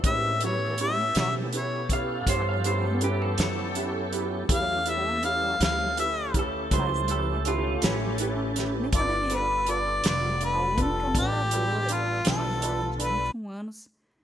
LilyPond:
<<
  \new Staff \with { instrumentName = "Harmonica" } { \time 12/8 \key a \dorian \tempo 4. = 54 e''8 cis''8 e''8 e''8 cis''8 r2. r8 | f''8 e''8 f''8 f''8 e''8 r2. r8 | d''8 b'8 d''8 d''8 b'8 a'8 g'4 f'8 a'4 b'8 | }
  \new Staff \with { instrumentName = "Clean electric guitar" } { \time 12/8 \key a \dorian r2 r8 f''8 c''16 f''16 c''16 a'16 g'16 a'16 a'4~ a'16 r16 | r2 r8 a'8 c''8 a'8 f'8 cis'4~ cis'16 r16 | r1. | }
  \new Staff \with { instrumentName = "Grand piano" } { \time 12/8 \key a \dorian <cis' e' g' b'>8 <cis' e' g' b'>8 <cis' e' g' b'>8 <cis' e' g' cis''>8 <cis' e' g' b'>8 <cis' e' g' b'>8 <cis' e' g' cis''>8 <cis' e' g' b'>8 <cis' e' g' b'>8 <cis' e' g' b'>8 <cis' e' g' b'>8 <cis' e' g' b'>8 | <cis' e' g' b'>8 <cis' e' g' b'>8 <cis' e' g' b'>8 <cis' e' g' b'>8 <cis' e' g' b'>8 <cis' e' g' b'>8 <cis' e' g' b'>8 <cis' e' g' b'>8 <cis' e' g' b'>8 <cis' e' g' b'>8 <cis' e' g' b'>8 <cis' e' g' b'>8 | <d' f' a' b'>8 <d' f' a' b'>8 <d' f' a' b'>8 <d' f' a' b'>8 <d' f' a' b'>8 <d' f' a' b'>8 <d' f' a' b'>8 <d' f' a' b'>8 <d' f' a' b'>8 <d' f' a' b'>8 <d' f' a' b'>8 <d' f' a' b'>8 | }
  \new Staff \with { instrumentName = "Tonewheel organ" } { \time 12/8 \key a \dorian <gis c' d' bes'>8 <b cis' g' a'>1~ <b cis' g' a'>4. | <a cis' g' a'>1. | <g b f' a'>1. | }
  \new Staff \with { instrumentName = "Upright bass" } { \clef bass \time 12/8 \key a \dorian a,4. b,4. g,4. fis,4. | e,4. d,4. cis,4. a,,4. | g,,4. f,,4. a,,4. b,,4. | }
  \new DrumStaff \with { instrumentName = "Drums" } \drummode { \time 12/8 <hh bd>8 hh8 hh8 <hh sn>8 hh8 <hh bd>8 <hh bd>8 hh8 hh8 <hh sn>8 hh8 hh8 | <hh bd>8 hh8 hh8 <hh sn>8 hh8 <hh bd>8 <hh bd>8 hh8 hh8 <hh sn>8 hh8 <hh sn>8 | <hh bd>8 hh8 hh8 <hh sn>8 hh8 <hh bd>8 <hh bd>8 hh8 hh8 <hh sn>8 hh8 hh8 | }
>>